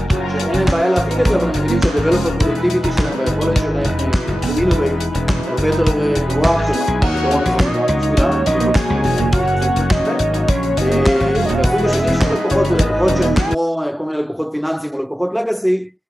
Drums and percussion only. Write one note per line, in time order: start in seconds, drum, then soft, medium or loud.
0.10 kick loud
0.10 closed hi-hat medium
0.40 closed hi-hat medium
0.54 closed hi-hat soft
0.68 kick loud
0.68 snare loud
0.68 clap medium
0.96 closed hi-hat medium
1.11 closed hi-hat soft
1.25 kick loud
1.25 closed hi-hat medium
1.40 closed hi-hat soft
1.54 closed hi-hat medium
1.68 closed hi-hat medium
1.83 kick loud
1.83 snare loud
1.83 clap medium
1.97 closed hi-hat soft
2.12 open hi-hat medium
2.26 closed hi-hat medium
2.40 kick loud
2.40 closed hi-hat medium
2.55 closed hi-hat soft
2.70 closed hi-hat medium
2.84 closed hi-hat soft
2.98 kick loud
2.98 snare loud
2.98 clap medium
3.12 closed hi-hat soft
3.26 closed hi-hat medium
3.41 closed hi-hat soft
3.56 kick loud
3.56 closed hi-hat loud
3.85 closed hi-hat medium
3.99 closed hi-hat medium
4.14 kick loud
4.14 snare loud
4.14 clap medium
4.28 closed hi-hat soft
4.42 open hi-hat medium
4.57 closed hi-hat medium
4.71 kick loud
4.71 closed hi-hat medium
4.86 closed hi-hat soft
5.00 closed hi-hat medium
5.15 closed hi-hat soft
5.29 kick loud
5.29 snare loud
5.29 clap medium
5.43 closed hi-hat soft
5.57 closed hi-hat medium
5.72 closed hi-hat soft
5.87 kick loud
5.87 closed hi-hat loud
6.15 closed hi-hat medium
6.30 closed hi-hat medium
6.44 kick loud
6.44 snare loud
6.44 clap medium
6.73 open hi-hat medium
6.87 closed hi-hat medium
7.02 kick loud
7.02 crash medium
7.17 closed hi-hat soft
7.31 closed hi-hat medium
7.46 closed hi-hat medium
7.60 kick loud
7.60 snare loud
7.60 clap medium
7.74 closed hi-hat soft
7.88 closed hi-hat medium
8.03 closed hi-hat soft
8.17 kick loud
8.17 closed hi-hat loud
8.32 closed hi-hat soft
8.46 closed hi-hat medium
8.60 closed hi-hat medium
8.75 kick loud
8.75 snare loud
8.75 clap medium
9.04 open hi-hat medium
9.18 closed hi-hat medium
9.33 kick loud
9.33 closed hi-hat medium
9.48 closed hi-hat soft
9.62 closed hi-hat medium
9.76 closed hi-hat soft
9.91 kick loud
9.91 snare loud
9.91 clap loud
10.05 closed hi-hat soft
10.19 closed hi-hat medium
10.34 closed hi-hat soft
10.48 kick loud
10.48 closed hi-hat loud
10.63 closed hi-hat soft
10.77 closed hi-hat medium
10.92 closed hi-hat medium
11.06 kick loud
11.06 snare loud
11.06 clap medium
11.20 closed hi-hat soft
11.35 open hi-hat medium
11.49 closed hi-hat medium
11.64 kick loud
11.64 closed hi-hat medium
11.78 closed hi-hat soft
11.93 closed hi-hat medium
12.07 closed hi-hat medium
12.21 kick loud
12.21 snare loud
12.21 clap loud
12.36 closed hi-hat soft
12.50 closed hi-hat medium
12.65 closed hi-hat soft
12.79 kick loud
12.79 closed hi-hat loud
13.08 closed hi-hat medium
13.22 closed hi-hat medium
13.37 kick loud
13.37 snare loud
13.37 clap medium
13.51 closed hi-hat soft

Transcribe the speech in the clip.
שאין להם בעיה להפעיל את זה, אבל הם מבינים שה-Developer Productivity שלהם והיכולת שלהם to innovate הרבה יותר גבוהה כשהפתרון הזה מנוהל בשבילם, והם לא צריכים להתעסק בזה. והסוג השני של לקוחות זה לקוחות שהם כמו כל מיני לקוחות פיננסיים או לקוחות legacy,